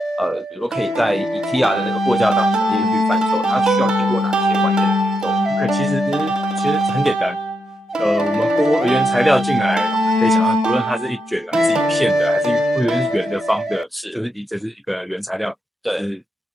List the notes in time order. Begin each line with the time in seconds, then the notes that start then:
Already playing: D5
0.72 E3 E4 E5
0.95 D4 D5
1.43 E4 E5
1.56 A5
1.64 G3 G4 G5
2.31 G4
2.52 A3 A4 A5
3.21 A4
3.43 G3 G4 G5
3.66 B4 B5
3.89 A4 A5
3.96 G5
4.05 A5
4.33 G3 G4 G5
4.54 G4 G5
4.77 A4 A5
5.22 G3 G4 G5
5.45 E5
5.68 D4 D5
6.12 G3 G4 G5
6.20 G4
6.27 G4
6.36 G4
6.43 G4
6.51 G4
6.58 G4
6.67 G4
6.74 G4
6.81 G4
6.89 G4
7.06 G4
7.89 G5
7.94 E3 E4 E5
8.18 D4 D5
8.26 D4
8.34 D4
8.42 D4
8.50 D4
8.57 D4 E5
8.65 D4
8.73 D4
8.84 G3 G4 G5
9.73 A3 A4 A5
10.64 G4
11.52 E3 E4 E5
11.69 E5
11.74 D3 D4 D5
12.43 D3 D4 D5
12.87 E3 E4 E5
13.10 D5
13.18 E5
13.27 D5
13.34 E5
13.41 D5
13.49 E5
13.58 D5
13.67 E5
13.75 D5